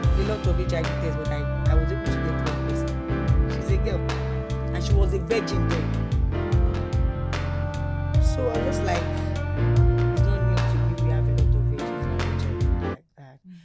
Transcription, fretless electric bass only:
X:1
M:4/4
L:1/16
Q:"Swing 16ths" 1/4=74
K:Cmix
V:1 name="Fretless electric bass" clef=bass
C,, z C,, C,,2 z C,,3 z C,,4 z C,,- | C,, z C,, C,,2 z C,,3 z2 A,,,2 z F,,, z | F,,, z F,,, F,,,2 z F,,,3 z F,,,4- F,,, B,,,- | B,,, z B,,, B,,,2 z B,,,3 z2 F,,,2 z F,, z |]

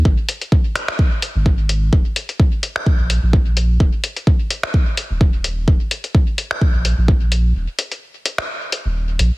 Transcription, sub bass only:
X:1
M:4/4
L:1/16
Q:"Swing 16ths" 1/4=128
K:D#m
V:1 name="Sub bass" clef=bass
G,,, z8 z2 G,,,4- G,,, | D,,, z8 A,,,2 A,,,4- A,,, | D,,, z8 z2 D,,,4- D,,, | D,,, z8 A,,,2 A,,,4- A,,, |
D,,, z8 z2 D,,,3 A,,, z |]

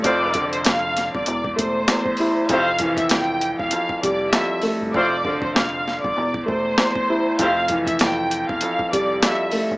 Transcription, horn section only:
X:1
M:4/4
L:1/16
Q:"Swing 16ths" 1/4=98
K:F
V:1 name="Horn section"
[A,CFc]3 z12 z | [A,CGc]2 z12 z2 | [A,CFc]2 z12 z2 | [A,CGc]2 z12 z2 |]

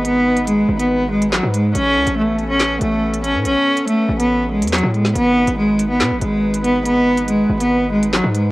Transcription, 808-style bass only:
X:1
M:4/4
L:1/16
Q:1/4=141
K:G#phr
V:1 name="808-style bass" clef=bass
G,,,6 G,,,6- G,,, G,,3 | A,,,2 C,, A,,,6- A,,, A,,,4- A,,, A,, | A,,, z4 z A,,,4- A,,, E,,2 A,,3 | G,,,3 G,,,4- G,,, B,, G,,, G,,,6- |
G,,,6 G,,,6- G,,, G,,3 |]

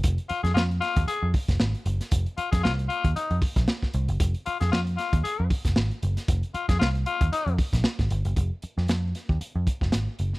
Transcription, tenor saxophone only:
X:1
M:4/4
L:1/16
Q:"Swing 16ths" 1/4=115
K:Fm
V:1 name="Tenor saxophone"
z2 F A F z F2 A2 z6 | z2 F A F z F2 E2 z6 | z2 F A F z F2 A2 z6 | z2 F A F z F2 E2 z6 |
z16 |]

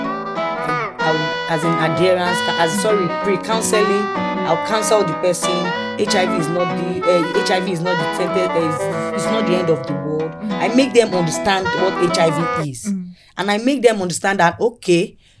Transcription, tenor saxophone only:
X:1
M:4/4
L:1/8
Q:"Swing" 1/4=189
K:E
V:1 name="Tenor saxophone"
=G G E B, B, z B2- | B B G E2 z B2- | B B G D2 z2 =G- | =G2 =D D D ^D3- |
D z =d B2 z B A | =G F z2 A B B2 | z B2 =G E =D B, =G, | E, E,6 z |
z8 | z B2 =G E =D B, =G, |]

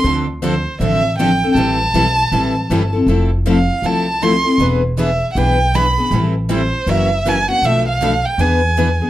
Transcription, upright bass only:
X:1
M:4/4
L:1/8
Q:"Swing" 1/4=158
K:Am
V:1 name="Upright bass" clef=bass
D,,4 A,,,4 | A,,,2 B,,,2 A,,,2 G,,,2 | F,,,4 C,,4 | E,,,4 B,,,4 |
A,,,4 ^F,,,4 | B,,,4 E,,4 |]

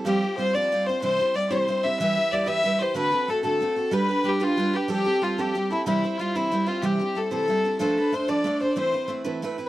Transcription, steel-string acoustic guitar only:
X:1
M:12/8
L:1/8
Q:3/8=124
K:Flyd
V:1 name="Steel-string acoustic guitar"
[F,G,CFc] [CFc] [G,CFc] [F,G,CFc] [G,CFc] [CFc] [C,E,G,CEc] [G,CEc] [G,CEc] [C,E,G,CEc] [G,CEc] [G,CEc] | [E,G,EGB] [EGB] [G,EGB] [E,G,EGB] [G,EGB] [EGB] [D,A,C^FA] [CFA] [A,CFA] [D,A,CFA] [A,CFA] [CFA] | [G,DGB] [DGB] [G,DGB] [G,DGB] [G,DGB] [DGB] [F,G,CGA] [CGA] [G,CGA] [F,G,CGA] [G,CGA] [CGA] | [C,E,G,CEc] [G,CEc] [G,CEc] [C,E,G,CEc] [G,CEc] [G,CEc] [C,E,G,CEc] [G,CEc] [G,CEc] [C,E,G,CEc] [G,CEc] [G,CEc] |
[F,A,DAc] [DAc] [A,DAc] [F,A,DAc] [A,DAc] [DAc] [E,A,CEB] [CEB] [A,CEB] [E,A,CEB] [A,CEB] [CEB] |]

